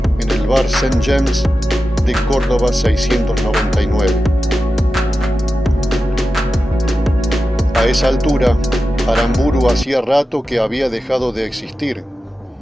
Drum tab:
HH |--x---x---x--xx-|--x---x---x--xx-|--x---x---x--xx-|--x---x---x--xx-|
CP |--------x-------|--------x--x----|--------x-------|--------x--x----|
SD |---o--o-------o-|---o------------|---o--o-------o-|---o------------|
BD |o---------o-----|o-----o---------|o---------o-----|o-----o---------|

HH |--x---x---x--xx-|--x---x---x--xx-|--x---x---x--xx-|
CP |--------x-------|--------x--x----|--------x-------|
SD |---o--o-------o-|---o------------|---o--o-------o-|
BD |o---------o-----|o-----o---------|o---------o-----|